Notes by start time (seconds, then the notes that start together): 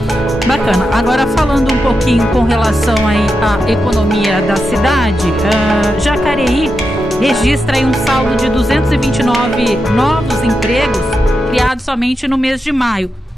Already playing: A1 C#3 A3 C#4 E4 G#4
0.08 A3 C#4 E4 G#4 A4 B4, closed hi-hat, cabasa, low woodblock
0.27 B4, cabasa
0.42 finger snap, cabasa
0.58 A3 C#4 E4 G#4 B4 C#5
0.72 E1 B4, kick, closed hi-hat, cabasa
0.91 kick, cabasa, low woodblock
1.03 A3 C#4 E4 G#4 B4, cabasa
1.36 E1 A4, finger snap, kick, closed hi-hat, cabasa
1.54 B4, cabasa
1.67 A3 C#4 E4 G#4 B4, finger snap, cabasa, low woodblock
1.87 C#5
2.00 A1 B4, closed hi-hat, cabasa
2.18 A3 C#4 E4 G#4 B4, cabasa
2.32 D2 D3 F#3 F#4 C#5, kick, cabasa
2.51 low woodblock
2.63 G#3 D4 E4 F#4 G#4 C#5, closed hi-hat, cabasa
2.82 A4, finger snap, cabasa
2.97 finger snap, cabasa
3.13 G#3 D4 E4 F#4 C#5
3.28 A1 A4, closed hi-hat, cabasa, low woodblock
3.47 kick, cabasa
3.58 F#2 G#3 D4 E4 F#4 C#5, cabasa
3.92 D2 G#4, closed hi-hat, cabasa
4.10 A4, cabasa, low woodblock
4.22 G#3 D4 E4 F#4 C#5, finger snap, cabasa
4.43 C#5
4.56 A4, closed hi-hat, cabasa
4.73 D2 G#3 D4 E4 F#4 C#5, cabasa
4.87 F#4, cabasa, low woodblock
5.19 G#3 D4 E4 F#4 G#4 C#5, closed hi-hat, cabasa
5.38 A4, cabasa
5.52 finger snap, cabasa
5.68 G#3 D4 E4 F#4 C#5, low woodblock
5.83 A1 A4, kick, closed hi-hat, cabasa
6.02 kick, cabasa
6.13 G#3 D4 E4 F#4 C#5, cabasa
6.47 F#4, finger snap, kick, closed hi-hat, cabasa, low woodblock
6.66 A4, cabasa
6.78 F#2 G#3 D4 E4 F#4 C#5, finger snap, cabasa
6.97 F#4
7.11 F#4, closed hi-hat, cabasa
7.28 G#3 D4 E4 F#4 C#5, cabasa, low woodblock
7.43 A1 C#3 A3 B3 G#4, kick, cabasa
7.73 A3 C#4 E4 G#4 A4 B4, closed hi-hat, cabasa
7.93 G#5, finger snap, cabasa, low woodblock
8.07 finger snap, cabasa
8.23 A3 C#4 E4 G#4 B4 C#5
8.38 E1 B4, closed hi-hat, cabasa
8.57 kick, cabasa
8.69 C#2 A3 C#4 E4 G#4 B4, cabasa, low woodblock
9.03 A1 A4, closed hi-hat, cabasa
9.21 G#5, cabasa
9.34 A3 C#4 E4 G#4 B4, finger snap, cabasa
9.53 C#5, low woodblock
9.66 B4, closed hi-hat, cabasa
9.83 A1 A3 C#4 E4 G#4 B4, cabasa
9.99 G#4, cabasa
10.29 A3 C#4 E4 G#4 A4 B4, closed hi-hat, cabasa, low woodblock
10.49 G#5, cabasa
10.62 finger snap, cabasa
10.79 A3 C#4 E4 G#4 B4 C#5
10.94 E1 B4, kick, closed hi-hat, cabasa
11.13 kick, cabasa, low woodblock
11.25 A3 C#4 E4 G#4 B4, cabasa
11.57 E1 A4, finger snap, kick, closed hi-hat, cabasa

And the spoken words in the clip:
Bacana. Agora falando um pouquinho com relação aí à economia da cidade, uh, Jacareí registra aí um saldo de 229 novos empregos criados somente no mês de maio.